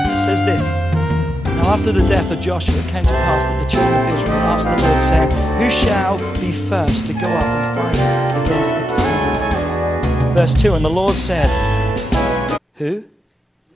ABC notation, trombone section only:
X:1
M:4/4
L:1/8
Q:"Swing" 1/4=114
K:F
V:1 name="Trombone section"
z8 | z3 [C,E,A,]2 z [CEG] D | [G,C_E] F [CEG] [CEG] [^F,A,D]3 z | z3 [D,F,B,]2 z [B,DG] [F,B,D] |
E [A,D^F] _A, A, [^G,=B,D]3 z | z3 [^C,E,A,]2 z [C,E,^G,] [E,G,^D] |]